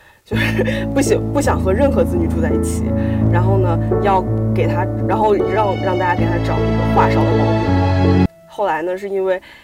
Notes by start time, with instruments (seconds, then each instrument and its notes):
0.32 grand piano A1, cello section A2
0.70 grand piano C#4
1.06 grand piano E4 A4
1.44 grand piano E2
1.79 grand piano C#4
2.15 grand piano E2
2.50 grand piano E4 A4
2.86 grand piano C#4
3.21 grand piano A1
3.56 grand piano D4
3.91 grand piano F#4 A4
4.27 grand piano A2
4.64 grand piano D4
5.00 grand piano A2
5.39 grand piano F#4 A4, violin section F#5
5.80 grand piano D4
6.17 grand piano A1, double bass section A1, cello section A2, viola section C#4 E4, violin section A4 E5
6.57 grand piano E4 A4
6.95 grand piano C#4 E4 A4
7.30 grand piano E4 A4, violin section A5
7.67 double bass section F#1, grand piano F#2, cello section F#2, viola section F#4, violin section G#5
8.04 grand piano E4 A4